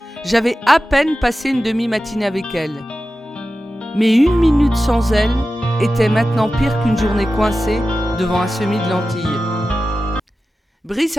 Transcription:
0.00 0.61 G#3 soft
0.00 1.07 C4 soft
0.00 1.53 G#4 soft
0.16 1.53 D#4 soft
0.62 1.53 G#3 soft
1.08 1.99 C4 soft
1.53 3.81 C3 soft
1.99 3.80 A#3 soft
2.44 4.26 G4 soft
2.90 4.26 D#4 soft
3.36 4.26 G3 soft
3.81 4.26 A#3 soft
4.26 5.41 A#1 loud
4.26 6.53 A#2 medium
4.26 6.95 A#4 medium
4.26 6.95 D5 medium
4.26 9.66 F5 medium
4.26 6.96 C6 medium
4.26 4.72 C6 medium
4.71 6.52 A#3 medium
4.71 5.61 D6 medium
5.17 6.98 F4 medium
5.62 6.39 A#2 medium
5.62 8.34 C4 medium
5.62 6.53 D6 medium
6.08 6.98 D3 medium
6.53 6.92 A#2 loud
6.53 6.99 A#3 medium
6.53 6.98 F6 medium
6.98 8.13 A1 loud
6.98 9.25 A2 medium
6.98 9.67 A4 medium
6.98 10.20 C5 medium
6.98 10.20 C6 medium
6.98 7.89 G6 medium
7.44 9.24 A3 medium
7.89 9.70 F4 medium
7.89 8.79 F6 medium
8.34 9.11 A2 loud
8.34 10.16 C4 medium
8.80 9.70 F3 medium
8.80 9.25 F6 medium
9.25 9.63 A2 loud
9.25 9.70 A3 medium
9.25 9.70 D#6 medium
9.69 10.20 G#1 loud
9.69 10.20 G#3 medium
9.69 10.20 G#4 medium
9.69 10.20 D#5 medium
9.69 10.15 D6 medium
10.16 10.20 C4 medium
10.16 10.20 D#6 medium

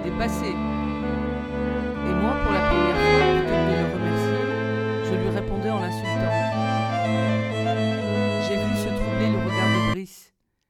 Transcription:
0.04 0.48 D2 soft
0.04 0.53 F3 soft
0.04 1.71 D4 medium
0.04 0.28 B4 soft
0.29 0.77 B4 soft
0.53 0.96 D2 medium
0.53 1.04 A3 medium
0.78 1.26 B4 soft
1.02 1.45 D2 medium
1.02 1.50 B3 soft
1.27 1.74 B4 soft
1.50 1.93 D2 medium
1.50 1.97 B3 medium
1.75 1.98 B4 soft
1.97 2.41 D2 medium
1.97 2.97 D4 medium
2.22 2.70 B4 medium
2.45 2.90 D2 medium
2.45 2.72 D4 medium
2.71 2.95 F4 medium
2.71 2.96 B4 medium
2.96 3.40 D#2 medium
2.96 3.45 C4 medium
2.96 3.22 G#4 medium
2.96 3.21 C5 soft
3.21 3.46 F#4 medium
3.21 3.46 C5 soft
3.45 3.92 E2 medium
3.45 3.97 B3 medium
3.45 3.71 E4 medium
3.45 3.73 D5 soft
3.71 3.79 G#4 medium
3.71 3.99 D5 soft
3.97 4.44 A2 soft
3.97 5.75 C4 medium
3.97 4.51 G#4 medium
3.97 4.25 C5 soft
4.27 4.76 C5 soft
4.49 4.95 A2 soft
4.49 5.78 A4 medium
4.78 5.27 C5 soft
5.01 5.47 A2 soft
5.28 5.53 C5 soft
5.54 5.99 A2 soft
5.54 5.81 G5 medium
5.80 6.04 A5 medium
6.02 6.48 A2 medium
6.02 6.17 A3 soft
6.02 6.53 E5 medium
6.02 6.12 B5 medium
6.16 6.29 C4 soft
6.28 6.41 A3 soft
6.28 6.54 A5 medium
6.40 6.51 C4 soft
6.52 6.97 A2 medium
6.52 6.66 A3 soft
6.52 7.00 D5 medium
6.52 6.91 G5 medium
6.65 6.79 C4 soft
6.77 6.90 A3 soft
6.88 7.01 C4 soft
6.88 7.06 F5 medium
7.00 7.47 A2 medium
7.00 7.16 A3 soft
7.00 7.53 C5 medium
7.05 7.30 E5 medium
7.15 7.28 C4 soft
7.27 7.41 A3 soft
7.27 7.51 D5 medium
7.40 7.52 C4 soft
7.51 7.97 A2 medium
7.51 7.67 A3 soft
7.51 8.01 A4 medium
7.51 7.65 E5 medium
7.65 7.80 C4 soft
7.65 7.75 F5 medium
7.76 7.92 A3 soft
7.76 7.99 E5 medium
7.91 8.03 C4 soft
8.00 8.46 G#2 medium
8.00 8.16 G#3 soft
8.00 8.49 B4 medium
8.00 9.22 E5 medium
8.15 8.29 B3 soft
8.27 8.40 G#3 soft
8.39 8.51 B3 soft
8.50 8.96 G#2 medium
8.50 8.65 G#3 soft
8.50 9.01 B4 medium
8.63 8.77 B3 soft
8.75 8.90 G#3 soft
8.88 9.00 B3 soft
9.00 9.45 A2 medium
9.00 9.14 A3 soft
9.00 9.50 C5 medium
9.12 9.26 C4 soft
9.25 9.39 A3 soft
9.38 9.50 C4 soft
9.48 9.94 A2 medium
9.48 9.64 A3 soft
9.48 9.94 D5 medium
9.48 9.76 B5 medium
9.62 9.77 C4 soft
9.74 9.89 A3 soft
9.74 9.94 C6 medium
9.87 9.94 C4 soft

